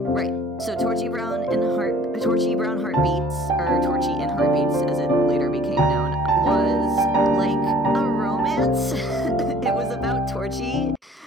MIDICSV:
0, 0, Header, 1, 2, 480
1, 0, Start_track
1, 0, Key_signature, -1, "major"
1, 0, Tempo, 722892
1, 45, Time_signature, 4, 2, 24, 8
1, 2444, Tempo, 697674
1, 5804, Tempo, 726392
1, 7384, End_track
2, 0, Start_track
2, 0, Title_t, "Grand piano"
2, 0, Program_c, 0, 0
2, 0, Control_c, 0, 64, 127
2, 31, Note_on_c, 0, 77, 60
2, 45, Note_on_c, 0, 41, 47
2, 46, Note_on_c, 0, 72, 45
2, 47, Note_on_c, 0, 69, 47
2, 53, Control_c, 0, 64, 0
2, 185, Control_c, 0, 64, 127
2, 390, Note_on_c, 0, 76, 61
2, 412, Note_off_c, 0, 77, 0
2, 505, Note_on_c, 0, 77, 69
2, 506, Note_off_c, 0, 72, 0
2, 509, Note_off_c, 0, 76, 0
2, 510, Note_off_c, 0, 69, 0
2, 516, Note_on_c, 0, 72, 46
2, 520, Note_on_c, 0, 69, 47
2, 522, Note_on_c, 0, 53, 37
2, 525, Note_on_c, 0, 57, 35
2, 530, Note_on_c, 0, 60, 39
2, 862, Note_on_c, 0, 74, 60
2, 887, Note_off_c, 0, 77, 0
2, 971, Note_off_c, 0, 72, 0
2, 981, Note_on_c, 0, 72, 74
2, 988, Note_off_c, 0, 69, 0
2, 990, Note_off_c, 0, 53, 0
2, 992, Note_off_c, 0, 57, 0
2, 994, Note_off_c, 0, 60, 0
2, 998, Note_on_c, 0, 65, 49
2, 998, Note_on_c, 0, 69, 50
2, 999, Note_off_c, 0, 74, 0
2, 1003, Note_on_c, 0, 53, 41
2, 1012, Note_on_c, 0, 60, 47
2, 1237, Note_on_c, 0, 70, 57
2, 1244, Note_off_c, 0, 72, 0
2, 1467, Note_off_c, 0, 70, 0
2, 1467, Note_on_c, 0, 72, 70
2, 1474, Note_off_c, 0, 53, 0
2, 1475, Note_off_c, 0, 69, 0
2, 1477, Note_off_c, 0, 65, 0
2, 1479, Note_off_c, 0, 60, 0
2, 1485, Note_on_c, 0, 69, 43
2, 1487, Note_on_c, 0, 65, 48
2, 1492, Note_on_c, 0, 53, 42
2, 1493, Note_on_c, 0, 57, 37
2, 1494, Note_on_c, 0, 60, 44
2, 1813, Note_off_c, 0, 72, 0
2, 1940, Note_off_c, 0, 65, 0
2, 1940, Note_off_c, 0, 69, 0
2, 1943, Note_off_c, 0, 41, 0
2, 1950, Note_on_c, 0, 81, 85
2, 1955, Note_off_c, 0, 53, 0
2, 1956, Note_off_c, 0, 57, 0
2, 1956, Note_off_c, 0, 60, 0
2, 1964, Note_on_c, 0, 72, 60
2, 1966, Note_on_c, 0, 77, 64
2, 1968, Note_on_c, 0, 38, 53
2, 1977, Control_c, 0, 64, 0
2, 2100, Control_c, 0, 64, 127
2, 2322, Note_on_c, 0, 79, 77
2, 2326, Note_off_c, 0, 81, 0
2, 2433, Note_on_c, 0, 81, 84
2, 2434, Note_off_c, 0, 72, 0
2, 2437, Note_off_c, 0, 77, 0
2, 2444, Note_on_c, 0, 53, 42
2, 2444, Note_on_c, 0, 72, 63
2, 2445, Note_off_c, 0, 79, 0
2, 2447, Note_on_c, 0, 60, 36
2, 2447, Note_on_c, 0, 77, 56
2, 2450, Note_on_c, 0, 62, 43
2, 2778, Note_off_c, 0, 81, 0
2, 2786, Note_off_c, 0, 77, 0
2, 2796, Note_on_c, 0, 77, 67
2, 2914, Note_off_c, 0, 77, 0
2, 2915, Note_off_c, 0, 53, 0
2, 2917, Note_off_c, 0, 60, 0
2, 2919, Note_off_c, 0, 62, 0
2, 2930, Note_on_c, 0, 60, 41
2, 2930, Note_on_c, 0, 74, 88
2, 2931, Note_on_c, 0, 53, 47
2, 2934, Note_on_c, 0, 62, 50
2, 2942, Note_on_c, 0, 65, 57
2, 2943, Note_on_c, 0, 69, 61
2, 3154, Note_off_c, 0, 74, 0
2, 3161, Note_off_c, 0, 72, 0
2, 3172, Note_on_c, 0, 72, 72
2, 3395, Note_off_c, 0, 53, 0
2, 3395, Note_off_c, 0, 60, 0
2, 3397, Note_off_c, 0, 62, 0
2, 3415, Note_on_c, 0, 53, 42
2, 3416, Note_off_c, 0, 69, 0
2, 3416, Note_on_c, 0, 60, 43
2, 3416, Note_on_c, 0, 74, 86
2, 3417, Note_off_c, 0, 72, 0
2, 3419, Note_on_c, 0, 62, 49
2, 3421, Note_off_c, 0, 65, 0
2, 3427, Note_on_c, 0, 69, 60
2, 3431, Note_on_c, 0, 65, 61
2, 3743, Note_off_c, 0, 74, 0
2, 3853, Note_off_c, 0, 38, 0
2, 3862, Note_off_c, 0, 69, 0
2, 3864, Note_off_c, 0, 65, 0
2, 3870, Note_off_c, 0, 53, 0
2, 3870, Note_off_c, 0, 60, 0
2, 3872, Note_off_c, 0, 62, 0
2, 3882, Note_on_c, 0, 82, 105
2, 3888, Note_on_c, 0, 38, 57
2, 3890, Note_on_c, 0, 74, 68
2, 3891, Control_c, 0, 64, 0
2, 3893, Note_on_c, 0, 79, 72
2, 4028, Control_c, 0, 64, 127
2, 4211, Note_off_c, 0, 82, 0
2, 4234, Note_on_c, 0, 81, 94
2, 4346, Note_off_c, 0, 81, 0
2, 4348, Note_off_c, 0, 79, 0
2, 4353, Note_on_c, 0, 55, 47
2, 4354, Note_off_c, 0, 74, 0
2, 4355, Note_on_c, 0, 58, 42
2, 4357, Note_on_c, 0, 62, 49
2, 4358, Note_on_c, 0, 82, 86
2, 4359, Note_on_c, 0, 79, 63
2, 4365, Note_on_c, 0, 74, 64
2, 4701, Note_off_c, 0, 79, 0
2, 4711, Note_on_c, 0, 79, 84
2, 4728, Note_off_c, 0, 82, 0
2, 4820, Note_off_c, 0, 79, 0
2, 4821, Note_off_c, 0, 55, 0
2, 4822, Note_off_c, 0, 58, 0
2, 4823, Note_off_c, 0, 62, 0
2, 4823, Note_off_c, 0, 74, 0
2, 4826, Note_on_c, 0, 82, 92
2, 4830, Note_on_c, 0, 79, 62
2, 4832, Note_on_c, 0, 55, 47
2, 4834, Note_on_c, 0, 58, 43
2, 4834, Note_on_c, 0, 74, 67
2, 4838, Note_on_c, 0, 62, 55
2, 5187, Note_on_c, 0, 81, 75
2, 5203, Note_off_c, 0, 82, 0
2, 5300, Note_off_c, 0, 55, 0
2, 5301, Note_off_c, 0, 58, 0
2, 5302, Note_off_c, 0, 79, 0
2, 5303, Note_off_c, 0, 62, 0
2, 5307, Note_off_c, 0, 74, 0
2, 5310, Note_on_c, 0, 82, 86
2, 5312, Note_on_c, 0, 79, 56
2, 5315, Note_on_c, 0, 58, 38
2, 5316, Note_off_c, 0, 81, 0
2, 5316, Note_on_c, 0, 55, 43
2, 5317, Note_on_c, 0, 62, 43
2, 5317, Note_on_c, 0, 74, 57
2, 5683, Note_on_c, 0, 81, 73
2, 5688, Note_off_c, 0, 82, 0
2, 5773, Note_off_c, 0, 79, 0
2, 5775, Note_off_c, 0, 74, 0
2, 5779, Note_off_c, 0, 38, 0
2, 5787, Note_off_c, 0, 55, 0
2, 5787, Note_off_c, 0, 58, 0
2, 5788, Note_off_c, 0, 62, 0
2, 5804, Note_on_c, 0, 69, 60
2, 5806, Note_on_c, 0, 77, 76
2, 5807, Note_off_c, 0, 81, 0
2, 5807, Note_on_c, 0, 72, 58
2, 5808, Note_on_c, 0, 36, 57
2, 5811, Control_c, 0, 64, 0
2, 5913, Control_c, 0, 64, 127
2, 6156, Note_on_c, 0, 76, 72
2, 6167, Note_off_c, 0, 77, 0
2, 6271, Note_on_c, 0, 53, 36
2, 6273, Note_on_c, 0, 57, 35
2, 6276, Note_off_c, 0, 76, 0
2, 6278, Note_on_c, 0, 60, 40
2, 6283, Note_on_c, 0, 77, 70
2, 6497, Note_off_c, 0, 77, 0
2, 6525, Note_on_c, 0, 79, 78
2, 6527, Note_on_c, 0, 74, 50
2, 6528, Note_on_c, 0, 76, 47
2, 6722, Note_off_c, 0, 69, 0
2, 6724, Note_off_c, 0, 36, 0
2, 6724, Note_off_c, 0, 72, 0
2, 6733, Note_off_c, 0, 53, 0
2, 6734, Note_off_c, 0, 57, 0
2, 6736, Note_off_c, 0, 60, 0
2, 6753, Note_on_c, 0, 36, 58
2, 6755, Control_c, 0, 64, 0
2, 6888, Control_c, 0, 64, 127
2, 7229, Note_off_c, 0, 79, 0
2, 7237, Note_on_c, 0, 52, 36
2, 7238, Note_on_c, 0, 60, 30
2, 7239, Note_on_c, 0, 79, 51
2, 7243, Note_on_c, 0, 62, 37
2, 7354, Note_off_c, 0, 79, 0
2, 7358, Note_off_c, 0, 76, 0
2, 7384, Note_off_c, 0, 36, 0
2, 7384, Note_off_c, 0, 52, 0
2, 7384, Note_off_c, 0, 60, 0
2, 7384, Note_off_c, 0, 62, 0
2, 7384, Note_off_c, 0, 74, 0
2, 7384, End_track
0, 0, End_of_file